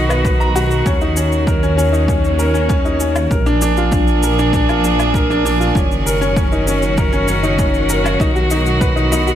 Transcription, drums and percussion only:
0.10 low woodblock medium
0.10 shaker soft
0.25 kick loud
0.25 shaker soft
0.41 shaker soft
0.56 shaker medium
0.71 shaker soft
0.86 kick loud
0.86 shaker soft
1.01 shaker soft
1.17 shaker medium
1.32 shaker soft
1.47 kick loud
1.47 shaker soft
1.63 shaker soft
1.79 shaker medium
1.94 shaker soft
2.08 kick loud
2.08 shaker soft
2.24 shaker soft
2.39 shaker medium
2.55 shaker soft
2.70 kick loud
2.70 shaker soft
2.85 shaker soft
3.00 shaker medium
3.16 low woodblock medium
3.16 shaker soft
3.31 kick loud
3.31 shaker soft
3.46 shaker soft
3.62 shaker medium
3.77 shaker soft
3.92 kick loud
3.92 shaker soft
4.07 shaker soft
4.23 shaker medium
4.39 shaker soft
4.53 kick loud
4.53 shaker soft
4.69 low woodblock medium
4.69 shaker soft
4.84 shaker medium
5.00 low woodblock medium
5.00 shaker soft
5.14 kick loud
5.14 shaker soft
5.31 shaker soft
5.46 shaker medium
5.61 shaker soft
5.75 kick loud
5.75 shaker soft
5.92 shaker soft
6.07 shaker medium
6.22 shaker soft
6.36 kick loud
6.36 shaker soft
6.52 shaker soft
6.67 shaker medium
6.82 shaker soft
6.98 kick loud
6.98 shaker soft
7.13 shaker soft
7.28 shaker medium
7.44 shaker soft
7.59 kick loud
7.59 shaker soft
7.74 shaker soft
7.89 shaker medium
8.06 low woodblock medium
8.06 shaker soft
8.20 kick loud
8.20 shaker soft
8.36 shaker soft
8.51 shaker medium
8.66 shaker soft
8.81 kick loud
8.81 shaker soft
8.97 shaker soft
9.12 shaker medium
9.27 shaker soft

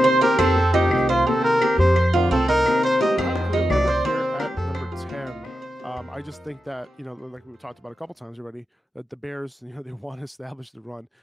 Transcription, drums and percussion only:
0.39 claves medium
0.91 claves medium
1.61 claves medium
1.96 claves medium
2.66 high bongo medium
2.66 claves medium
3.01 high bongo medium
3.18 high bongo soft
3.18 claves medium
3.35 high bongo medium
3.53 high bongo soft
3.70 high bongo soft
3.70 low bongo medium
3.70 claves medium
3.88 high bongo soft
4.05 high bongo medium
4.40 high bongo medium
4.40 claves medium
4.58 high bongo soft
4.75 high bongo medium
4.75 claves medium
4.93 high bongo soft
5.10 high bongo soft
5.10 low bongo medium
5.28 high bongo soft
5.44 high bongo medium
5.44 claves medium
5.80 high bongo medium
5.96 high bongo soft
5.96 claves medium
6.14 high bongo medium
6.32 high bongo soft
6.49 high bongo soft
6.49 low bongo medium
6.49 claves medium
6.67 high bongo soft
6.84 high bongo medium
7.19 high bongo medium
7.19 claves medium
7.36 high bongo medium
7.54 high bongo medium
7.54 claves medium
7.71 low bongo loud
7.88 low bongo medium
8.06 low bongo medium

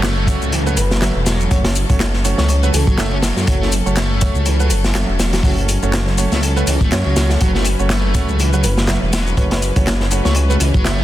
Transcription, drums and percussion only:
0.03 snare loud
0.03 clap loud
0.03 closed hi-hat medium
0.03 shaker soft
0.27 kick medium
0.27 closed hi-hat medium
0.27 open hi-hat medium
0.27 shaker medium
0.42 shaker soft
0.52 closed hi-hat loud
0.52 shaker soft
0.66 shaker soft
0.77 closed hi-hat medium
0.77 open hi-hat medium
0.77 shaker medium
0.91 snare medium
0.91 shaker soft
1.02 snare loud
1.02 clap loud
1.02 closed hi-hat medium
1.02 shaker soft
1.27 snare loud
1.27 closed hi-hat medium
1.27 open hi-hat medium
1.27 shaker medium
1.40 shaker soft
1.51 kick medium
1.51 closed hi-hat medium
1.51 shaker soft
1.65 snare loud
1.65 closed hi-hat medium
1.76 open hi-hat medium
1.76 shaker medium
1.90 kick medium
1.90 closed hi-hat medium
1.90 shaker soft
2.00 snare loud
2.00 clap loud
2.00 closed hi-hat medium
2.00 shaker soft
2.14 snare soft
2.25 closed hi-hat medium
2.25 open hi-hat medium
2.25 shaker medium
2.38 snare soft
2.38 shaker soft
2.49 closed hi-hat medium
2.49 shaker soft
2.63 shaker soft
2.74 closed hi-hat medium
2.74 open hi-hat medium
2.74 shaker medium
2.87 kick loud
2.87 shaker soft
2.98 snare loud
2.98 clap loud
2.98 closed hi-hat medium
2.98 shaker soft
3.23 snare loud
3.23 closed hi-hat medium
3.23 open hi-hat medium
3.23 shaker medium
3.37 snare soft
3.37 shaker soft
3.47 kick loud
3.47 closed hi-hat loud
3.47 shaker soft
3.62 snare soft
3.72 closed hi-hat medium
3.72 open hi-hat medium
3.72 shaker medium
3.86 shaker soft
3.96 snare loud
3.96 clap loud
3.96 closed hi-hat medium
3.96 shaker soft
4.21 kick loud
4.21 closed hi-hat medium
4.21 open hi-hat medium
4.21 shaker medium
4.35 shaker soft
4.46 closed hi-hat loud
4.46 shaker soft
4.60 shaker soft
4.70 closed hi-hat medium
4.70 open hi-hat medium
4.70 shaker medium
4.84 snare medium
4.84 shaker soft
4.95 snare loud
4.95 clap loud
4.95 closed hi-hat medium
4.95 shaker soft
5.20 snare loud
5.20 closed hi-hat medium
5.20 open hi-hat medium
5.20 shaker medium
5.33 snare loud
5.33 closed hi-hat medium
5.33 shaker soft
5.43 kick loud
5.43 open hi-hat medium
5.43 shaker soft
5.58 closed hi-hat soft
5.68 closed hi-hat medium
5.68 open hi-hat medium
5.68 shaker medium
5.83 shaker soft
5.93 snare loud
5.93 clap loud
5.93 closed hi-hat medium
5.93 shaker soft
6.07 snare soft
6.18 closed hi-hat medium
6.18 open hi-hat medium
6.18 shaker medium
6.32 snare soft
6.32 shaker soft
6.43 closed hi-hat medium
6.43 shaker soft
6.57 shaker soft
6.67 closed hi-hat medium
6.67 open hi-hat medium
6.67 shaker medium
6.81 kick loud
6.81 shaker soft
6.92 snare loud
6.92 clap loud
6.92 closed hi-hat medium
6.92 shaker soft
7.16 snare loud
7.16 closed hi-hat medium
7.16 open hi-hat medium
7.16 shaker medium
7.29 snare soft
7.29 shaker soft
7.41 kick loud
7.41 closed hi-hat medium
7.41 shaker soft
7.55 snare soft
7.65 closed hi-hat medium
7.65 open hi-hat medium
7.65 shaker medium
7.79 shaker soft
7.90 snare loud
7.90 clap loud
7.90 closed hi-hat medium
7.90 shaker soft
8.15 kick loud
8.15 closed hi-hat medium
8.15 open hi-hat medium
8.15 shaker medium
8.29 shaker soft
8.39 closed hi-hat medium
8.39 shaker soft
8.53 shaker soft
8.64 closed hi-hat medium
8.64 open hi-hat medium
8.64 shaker medium
8.78 snare medium
8.78 shaker soft
8.88 snare loud
8.88 clap loud
8.88 closed hi-hat medium
8.88 shaker soft
9.13 snare loud
9.13 closed hi-hat medium
9.13 open hi-hat medium
9.13 shaker medium
9.27 shaker soft
9.37 kick loud
9.37 closed hi-hat medium
9.37 shaker soft
9.51 snare medium
9.51 closed hi-hat medium
9.62 open hi-hat medium
9.62 shaker medium
9.76 kick medium
9.76 closed hi-hat medium
9.76 shaker soft
9.87 snare loud
9.87 clap loud
9.87 closed hi-hat loud
9.87 shaker soft
10.00 snare soft
10.11 closed hi-hat medium
10.11 open hi-hat medium
10.11 shaker medium
10.25 snare soft
10.25 shaker soft
10.35 closed hi-hat loud
10.35 shaker soft
10.50 shaker soft
10.60 closed hi-hat medium
10.60 open hi-hat medium
10.60 shaker medium
10.74 kick loud
10.74 shaker soft
10.85 snare medium
10.85 clap loud
10.85 closed hi-hat medium
10.85 shaker soft

